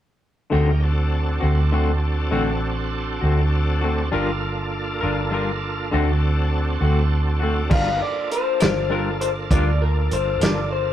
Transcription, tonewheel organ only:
0.53 C#4 D#4 G4 A#4
0.83 C4 D4 F#4 A4
4.12 A#3 D4 F4 A4
5.92 C4 D4 F#4 A4
7.70 B3 D#4 F#4 A#4
8.00 A#3 D4 F4 A4

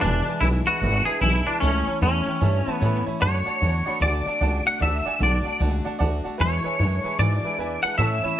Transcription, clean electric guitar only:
0.01 D4
0.41 E4
0.67 F#4
1.05 G#4
1.21 E4
1.47 D4
1.60 C#4
2.02 C#4
2.73 B3
3.22 C#5
4.02 D5
4.67 F#5
4.82 E5
5.23 D5
6.41 C#5
7.19 D5
7.83 F#5
7.98 E5

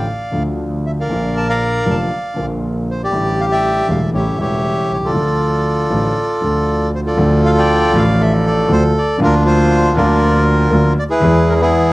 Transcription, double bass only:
0.33 D2
1.10 A#1
1.86 F1
2.37 A#1
3.12 A1
3.88 E1
4.13 A1
4.38 E1
4.90 C2
5.15 D2
5.91 A1
6.42 D2
7.18 D2
7.94 A1
8.71 D2
9.21 D2
9.96 D2
10.71 D2
11.21 E2

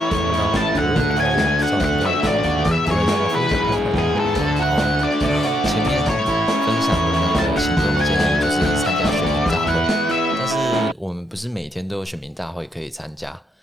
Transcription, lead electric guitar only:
Already playing: C#5
0.56 A5
0.79 F#5
1.11 F#5
1.20 G#5
1.63 F#5
1.85 F#5
2.06 E5
2.27 D5
2.71 E5
2.91 C#5
3.35 B4
3.98 G#4
4.19 A4
4.62 F#5
5.03 D5
5.25 D5
5.88 D5
6.09 C#5
7.39 A5
7.57 F#5
8.01 G#5
8.43 F#5
8.66 F#5
8.86 E5
9.09 D5
9.50 E5
9.68 F#5
10.11 E5

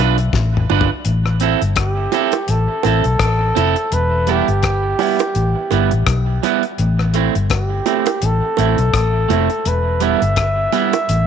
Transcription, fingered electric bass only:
0.00 B1
0.33 A1
0.70 G1
1.06 A1
1.62 G1
2.49 A1
2.85 A1
3.05 B1
3.20 A1
3.56 F1
3.92 E1
4.48 G1
5.36 A1
5.72 G1
5.92 A1
6.07 B1
6.79 A1
7.35 G1
8.23 A1
8.59 A1
8.79 B1
8.94 A1
9.30 F1
9.65 E1
10.22 G1
11.09 A1

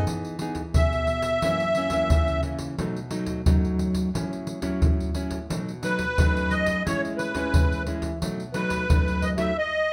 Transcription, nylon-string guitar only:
Already playing: B3 D#4 G#4
0.09 E3
0.41 B3 D#4 G#4
0.76 B2 B3 G#4
1.44 F#2 E3 A#3 C#4
1.77 E3 A#3 C#4
1.92 E3 A#3 C#4
2.12 C#3
2.44 E3 A#3 C#4
2.79 B2 F#3 A3 D#4
3.10 F#3 A3 D#4
3.46 F#2 F#3 A3 D#4
4.14 A2 F#3 C#4 E4
4.62 F#3 C#4 E4
4.82 A2
5.15 F#3 C#4 E4
5.50 B2 F#3 A3 D#4
5.83 F#3 A3 D#4
6.18 F#2 F#3 A3 D#4
6.86 A2 G#3 C#4 E4
7.35 G#3 C#4 E4
7.55 E3
7.87 G#3 C#4 E4
8.22 B2 F#3 A3 D#4
8.55 F#3 A3 D#4
8.89 F#2 F#3 A3 D#4
9.37 F#3 A3 D#4

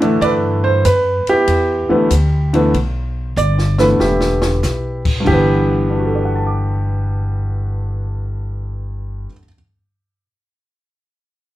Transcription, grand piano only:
0.00 D3 E3 A3 D4
0.22 B4 D5
0.64 C5
0.85 B4
1.29 B3 E4 G4
1.89 D3 E3 A3 B3
2.53 D3 E3 A3 B3
3.37 D5
3.78 D3 E3 A3 B3 B4
4.00 B3 E4 G4
5.20 G2
5.25 D3 E3 G4
5.32 B3
5.90 D4
5.97 F#4
6.06 A4
6.15 D5
6.25 F#5
6.36 A5
6.47 D6

